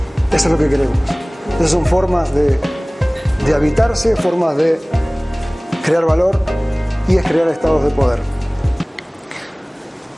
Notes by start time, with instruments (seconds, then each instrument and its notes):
Already playing: felt piano G3 C#4 D#4 F4 A#4
0.17 sub bass F1, kick, closed hi-hat, shaker
0.31 sub bass G#1, felt piano G#3 C4 D#4 G4 A#4 G5, closed hi-hat, shaker
0.56 closed hi-hat, shaker
0.70 shaker
0.74 closed hi-hat
0.94 sub bass G1, kick, closed hi-hat, shaker
1.07 felt piano F5, snare, closed hi-hat, shaker
1.33 closed hi-hat, shaker
1.45 sub bass F#1, felt piano G#3 C#4 F4, shaker
1.50 felt piano F#4 A#4, closed hi-hat
1.72 closed hi-hat, shaker
1.85 felt piano D#5, kick, closed hi-hat, shaker
2.08 closed hi-hat, shaker
2.25 closed hi-hat, shaker
2.48 kick, closed hi-hat, shaker
2.63 felt piano C#5, snare, closed hi-hat, shaker
2.87 closed hi-hat, shaker
3.01 felt piano C5, kick, closed hi-hat, shaker
3.25 sub bass F#1, kick, closed hi-hat, shaker
3.38 sub bass F1, felt piano G#3 D#4 F4, closed hi-hat, shaker
3.43 felt piano G4 C5
3.65 closed hi-hat, shaker
3.78 kick, shaker
3.83 closed hi-hat
4.03 sub bass G1, closed hi-hat, shaker
4.16 felt piano D#5, snare, closed hi-hat, shaker
4.41 closed hi-hat, shaker
4.55 snare, shaker
4.59 closed hi-hat
4.80 closed hi-hat, shaker
4.91 sub bass D#1, felt piano A#3 D#4 F4 F5, kick, shaker
4.95 felt piano G4 C5, closed hi-hat
5.04 felt piano C#5
5.16 closed hi-hat, shaker
5.33 closed hi-hat, shaker
5.57 closed hi-hat, shaker
5.69 snare, closed hi-hat, shaker
5.94 closed hi-hat, shaker
6.09 kick, closed hi-hat, shaker
6.32 sub bass F1, kick, closed hi-hat, shaker
6.46 sub bass G#1, felt piano A#3 D#4 G4 G#4 C5 D#5, closed hi-hat, shaker
6.72 shaker
6.76 closed hi-hat
6.86 shaker
6.90 closed hi-hat
7.10 sub bass G1, kick, closed hi-hat, shaker
7.23 felt piano F#5, snare, closed hi-hat, shaker
7.48 closed hi-hat, shaker
7.61 sub bass F#1, felt piano A#3 C#4 F#4, shaker
7.65 felt piano G#4 C#5, closed hi-hat
7.87 closed hi-hat, shaker
8.01 felt piano F5, kick, closed hi-hat, shaker
8.24 closed hi-hat, shaker
8.40 closed hi-hat, shaker
8.64 kick, closed hi-hat, shaker
8.77 snare, closed hi-hat, shaker